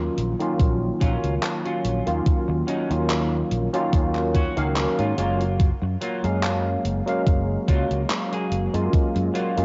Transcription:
0.00 0.35 D#3 medium
0.00 0.35 F#3 medium
0.00 0.35 A#3 medium
0.00 0.35 C#4 medium
0.00 0.36 F4 medium
0.18 0.33 A#1 medium
0.18 closed hi-hat medium
0.39 2.01 D#3 medium
0.39 2.01 F#3 medium
0.39 2.02 A#3 medium
0.39 2.02 C#4 medium
0.39 2.03 F4 medium
0.39 closed hi-hat medium
0.60 0.89 A#1 loud
0.60 kick loud
0.60 closed hi-hat medium
1.00 1.17 A#1 medium
1.00 1.33 F#3 loud
1.00 1.33 C#4 loud
1.00 1.34 F4 loud
1.00 kick medium
1.00 closed hi-hat medium
1.24 1.37 C#2 medium
1.24 closed hi-hat medium
1.43 clap loud
1.43 closed hi-hat medium
1.65 2.07 F#3 medium
1.65 2.07 C#4 medium
1.65 2.08 F4 loud
1.65 closed hi-hat soft
1.85 2.00 A#1 medium
1.85 closed hi-hat medium
2.06 2.20 D#2 medium
2.06 2.85 D#3 medium
2.06 2.85 F#3 medium
2.06 2.85 A#3 medium
2.06 2.85 C#4 medium
2.06 2.85 F4 medium
2.06 closed hi-hat medium
2.26 muted fretless electric bass stroke soft
2.26 kick loud
2.26 closed hi-hat medium
2.48 2.62 D#2 loud
2.48 muted clean electric guitar stroke medium
2.67 2.90 F#3 loud
2.67 2.90 C#4 loud
2.67 2.91 D#4 loud
2.67 closed hi-hat medium
2.90 3.42 D#2 medium
2.90 3.68 D#3 medium
2.90 3.68 F#3 medium
2.90 3.69 A#3 medium
2.90 3.69 C#4 medium
2.90 3.69 F4 medium
2.90 closed hi-hat medium
3.09 muted clean electric guitar stroke soft
3.09 clap loud
3.09 closed hi-hat medium
3.51 3.67 A#1 loud
3.51 closed hi-hat medium
3.73 4.51 D#3 medium
3.73 4.52 F#3 medium
3.73 4.52 A#3 medium
3.73 4.52 C#4 medium
3.73 4.52 F4 loud
3.73 closed hi-hat medium
3.93 4.46 D#2 medium
3.93 kick loud
3.93 closed hi-hat medium
4.15 clap soft
4.34 4.67 F#3 loud
4.34 4.67 C#4 loud
4.34 4.67 F#4 loud
4.34 kick medium
4.34 closed hi-hat medium
4.56 4.85 C#2 loud
4.56 5.13 D#3 medium
4.56 5.13 F#3 medium
4.56 5.14 A#3 medium
4.56 5.14 C#4 medium
4.56 5.14 F5 loud
4.56 closed hi-hat medium
4.76 clap loud
4.76 closed hi-hat medium
4.98 5.12 G#2 medium
4.98 5.16 F#3 medium
4.98 5.18 C#4 medium
4.98 5.18 F4 medium
4.98 closed hi-hat soft
5.18 5.71 F#1 medium
5.18 5.40 F#3 medium
5.18 5.69 F#3 medium
5.18 5.41 G#3 medium
5.18 5.41 A#3 medium
5.18 5.69 A#3 medium
5.18 5.41 C#4 medium
5.18 5.41 F4 medium
5.18 5.69 F4 loud
5.18 closed hi-hat medium
5.41 closed hi-hat medium
5.60 kick loud
5.60 closed hi-hat medium
5.82 5.95 F#2 medium
5.82 muted clean electric guitar stroke medium
6.01 6.24 F#3 loud
6.01 6.24 A#3 loud
6.01 6.25 F4 loud
6.01 closed hi-hat medium
6.23 6.75 F#2 medium
6.23 7.02 F#3 medium
6.23 7.02 G#3 medium
6.23 7.02 A#3 medium
6.23 7.02 C#4 medium
6.23 7.02 F5 medium
6.23 closed hi-hat medium
6.43 muted clean electric guitar stroke soft
6.43 clap loud
6.43 closed hi-hat medium
6.85 7.00 F#1 medium
6.85 closed hi-hat medium
7.06 8.68 F#3 medium
7.06 8.68 G#3 medium
7.06 8.69 A#3 medium
7.06 8.69 C#4 medium
7.06 8.69 F5 medium
7.06 closed hi-hat medium
7.27 7.56 F#1 loud
7.27 kick loud
7.27 closed hi-hat medium
7.68 7.84 C#2 medium
7.68 8.00 F#3 loud
7.68 8.00 A#3 loud
7.68 8.01 F4 loud
7.68 kick medium
7.68 closed hi-hat medium
7.91 8.04 C#2 medium
7.91 closed hi-hat medium
8.10 clap loud
8.10 closed hi-hat medium
8.32 8.74 F#3 medium
8.32 8.74 A#3 medium
8.32 8.75 G#4 medium
8.32 closed hi-hat soft
8.51 8.67 F#1 medium
8.51 closed hi-hat medium
8.73 8.87 F#2 medium
8.73 9.52 F#3 medium
8.73 9.52 G#3 medium
8.73 9.52 A#3 medium
8.73 9.52 C#4 medium
8.73 9.52 F4 medium
8.73 closed hi-hat medium
8.93 kick loud
8.93 closed hi-hat medium
9.15 9.29 F#2 medium
9.15 muted clean electric guitar stroke medium
9.15 closed hi-hat soft
9.34 9.57 F#3 loud
9.34 9.57 A#3 loud
9.34 9.58 F4 loud
9.34 closed hi-hat medium
9.56 9.65 F#2 medium
9.56 9.65 F#3 medium
9.56 9.65 G#3 medium
9.56 9.65 A#3 medium
9.56 9.65 C#4 medium
9.56 9.65 F4 medium
9.56 closed hi-hat medium

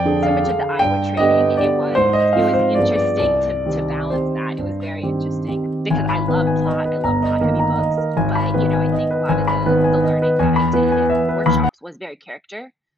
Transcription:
0.00 0.46 F2 medium
0.00 0.46 D5 medium
0.00 0.24 G5 medium
0.05 0.40 D3 soft
0.05 0.40 D4 soft
0.05 0.41 G#4 soft
0.23 0.81 F5 medium
0.44 0.78 D3 soft
0.44 0.78 D4 soft
0.44 0.79 G#4 soft
0.79 1.19 G2 medium
0.79 1.19 G5 medium
1.17 1.55 D3 soft
1.17 1.55 B3 soft
1.17 1.55 G4 medium
1.17 1.58 D#5 medium
1.57 1.93 D3 soft
1.57 1.93 B3 soft
1.57 1.93 G4 soft
1.57 1.95 D5 medium
1.95 2.34 G#2 medium
1.95 2.14 C5 medium
2.13 2.34 D#5 medium
2.33 2.73 F3 soft
2.33 2.73 C4 soft
2.33 2.73 F4 soft
2.33 2.54 F5 medium
2.54 2.76 C5 medium
2.75 3.19 G2 soft
2.75 3.16 F3 soft
2.75 3.17 B3 soft
2.75 3.17 G#4 soft
2.75 2.94 D5 medium
2.96 3.16 D5 medium
3.17 3.64 C2 soft
3.17 4.11 D5 medium
3.66 4.09 D#3 soft
3.66 4.09 C4 soft
3.66 4.09 G4 soft
4.10 4.54 D#3 soft
4.10 4.54 C4 soft
4.10 4.55 G4 soft
4.10 5.69 C5 soft
4.58 5.01 G2 soft
5.03 5.44 D#3 soft
5.03 5.44 C4 soft
5.03 5.44 G4 soft
5.48 5.86 D#3 soft
5.48 5.86 C4 soft
5.48 5.86 G4 soft
5.90 6.27 G#1 medium
5.90 6.20 G#5 medium
6.09 6.39 B5 medium
6.28 6.99 D#3 soft
6.28 7.00 B3 soft
6.28 6.58 B4 medium
6.47 6.78 G#5 medium
6.66 6.96 D#5 soft
6.85 7.03 B4 medium
7.04 7.39 G1 medium
7.04 7.33 A#5 medium
7.22 7.52 D#5 medium
7.41 8.13 D#3 soft
7.41 8.13 A#3 soft
7.41 7.71 A#4 medium
7.60 7.90 A#5 medium
7.78 8.09 D#5 medium
7.97 8.16 A#4 medium
8.17 8.53 G#1 medium
8.17 8.46 G#5 medium
8.35 8.65 B5 medium
8.54 9.25 D#3 medium
8.54 9.25 B3 soft
8.54 8.84 B4 medium
8.73 9.03 G#5 medium
8.92 9.21 D#5 medium
9.11 9.39 B4 medium
9.29 9.64 G#1 medium
9.29 9.58 G#5 medium
9.47 9.77 B5 medium
9.66 10.35 D#3 medium
9.66 10.35 B3 medium
9.66 9.96 B4 medium
9.84 10.14 G#5 medium
10.03 10.32 D#5 medium
10.22 10.39 B4 medium
10.39 10.73 E2 medium
10.39 10.67 G#5 medium
10.56 10.84 B5 medium
10.73 11.42 E3 medium
10.73 11.42 B3 medium
10.73 11.03 B4 medium
10.92 11.21 G#5 medium
11.10 11.39 E5 medium
11.29 11.46 B4 medium
11.46 11.69 D#2 medium
11.46 11.69 B5 medium
11.64 11.69 F#5 medium

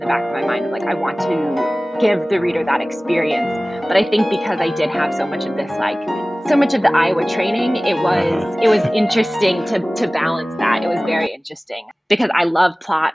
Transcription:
0.05 0.37 A#1 medium
0.05 0.29 F4 medium
0.05 0.29 A#4 medium
0.05 0.28 D5 medium
0.05 0.29 F5 medium
0.29 0.40 D4 soft
0.29 0.41 G4 medium
0.29 0.42 A#4 medium
0.29 0.41 D5 medium
0.41 0.67 F3 medium
0.41 0.68 G3 soft
0.41 0.68 D4 medium
0.41 0.68 D#4 medium
0.41 0.77 G4 medium
0.41 0.77 D5 medium
0.41 0.77 D#5 medium
0.41 0.77 G5 medium
0.79 1.05 F3 medium
0.79 1.05 G3 soft
0.79 1.06 D4 soft
0.79 1.06 D#4 medium
0.79 1.38 F4 medium
0.79 1.17 A#4 medium
0.79 1.15 D5 medium
0.79 1.38 F5 medium
1.18 1.50 B1 medium
1.18 1.42 A#4 medium
1.18 1.42 D#5 medium
1.18 1.42 F#5 medium
1.18 1.42 A#5 medium
1.44 1.55 F#4 medium
1.44 1.55 C#5 medium
1.44 1.55 D#5 medium
1.44 1.55 F#5 medium
1.55 1.81 A#3 medium
1.55 1.81 B3 medium
1.55 1.81 C#4 medium
1.55 1.81 D#4 medium
1.55 1.91 B4 medium
1.55 1.91 D#5 medium
1.55 1.91 F#5 medium
1.55 1.90 B5 loud
1.92 2.18 A#3 medium
1.92 2.18 B3 medium
1.92 2.18 C#4 medium
1.92 2.19 D#4 medium
1.92 2.52 A#4 medium
1.92 2.52 D#5 medium
1.92 2.52 F#5 medium
1.92 2.52 A#5 medium
2.30 2.62 F#1 medium
2.30 2.62 A#2 medium
2.67 2.93 A#3 medium
2.67 2.93 B3 medium
2.67 2.94 C#4 soft
2.67 2.94 D#4 medium
3.04 3.31 A#3 medium
3.04 3.31 B3 medium
3.04 3.31 C#4 medium
3.04 3.31 D#4 medium
3.04 3.30 D#5 medium
3.31 3.77 F5 loud
3.43 3.75 F#1 medium
3.43 3.75 A#2 medium
3.80 4.06 A#3 medium
3.80 4.07 B3 medium
3.80 4.07 C#4 soft
3.80 4.07 D#4 medium
3.80 4.16 F#5 medium
4.17 4.44 A#3 medium
4.17 4.44 B3 medium
4.17 4.44 C#4 medium
4.17 4.44 D#4 medium
4.17 4.53 G#5 loud
4.56 4.88 D#2 medium
4.56 4.81 G5 medium
4.93 5.19 G3 medium
4.93 5.19 C4 medium
4.93 5.19 C#4 medium
4.93 5.20 D#4 medium
4.93 5.20 F4 medium
4.93 5.18 F5 medium
5.20 5.65 G5 medium
5.31 5.57 G3 medium
5.31 5.57 C4 medium
5.31 5.57 C#4 medium
5.31 5.57 D#4 medium
5.31 5.58 F4 medium
5.69 6.01 G#2 medium
5.69 6.01 G#3 medium
5.69 6.04 G#5 medium
6.07 6.32 F#3 medium
6.07 6.32 G#3 medium
6.07 6.33 A#3 medium
6.07 6.33 C#4 soft
6.07 6.33 F4 medium
6.07 6.42 A#5 loud
6.45 6.70 F#3 medium
6.45 6.70 G#3 soft
6.45 6.70 A#3 medium
6.45 6.70 C#4 soft
6.45 6.71 F4 medium
6.45 6.60 G#5 medium
6.82 7.14 D#2 medium
6.82 7.14 D#3 medium
7.19 7.45 F#3 medium
7.19 7.45 G#3 medium
7.19 7.46 A#3 soft
7.19 7.46 C#4 soft
7.19 7.46 F4 medium
7.19 7.45 G#5 medium
7.46 7.57 F5 medium
7.58 7.83 F#3 medium
7.58 7.83 G#3 medium
7.58 7.83 A#3 soft
7.58 7.83 C#4 medium
7.58 7.84 F4 medium
7.58 7.82 F#5 medium
7.84 7.95 G#5 medium
7.95 8.27 D#2 medium
7.95 8.27 D#3 medium
7.95 8.54 A#5 loud
8.32 8.58 F#3 medium
8.32 8.58 G#3 soft
8.32 8.58 A#3 medium
8.32 8.59 C#4 medium
8.32 8.59 F4 medium
8.58 8.70 F5 medium
8.69 8.95 F#3 medium
8.69 8.96 G#3 medium
8.69 8.96 A#3 medium
8.69 8.96 C#4 medium
8.69 8.96 F4 medium
8.69 8.94 D#5 medium
8.96 9.08 F5 medium
9.08 9.40 D#2 medium
9.08 9.32 F#5 medium
9.34 9.41 A#5 loud
9.45 9.71 F#3 medium
9.45 9.71 G#3 soft
9.45 9.71 A#3 medium
9.45 9.72 C#4 medium
9.45 9.72 F4 medium
9.82 10.09 F#3 medium
9.82 10.09 G#3 medium
9.82 10.09 A#3 medium
9.82 10.09 C#4 soft
9.82 10.09 F4 medium
10.21 10.53 E2 medium
10.21 10.53 E3 medium
10.58 10.84 F#3 medium
10.58 10.84 A3 medium
10.58 10.84 C#4 medium
10.58 10.84 D4 soft
10.58 10.85 E4 medium
10.58 10.83 G#5 medium
10.84 10.96 F5 medium
10.96 11.22 F#3 medium
10.96 11.22 A3 medium
10.96 11.22 C#4 medium
10.96 11.22 D4 medium
10.96 11.22 E4 medium
10.96 11.20 F#5 medium
11.20 11.27 G#5 medium

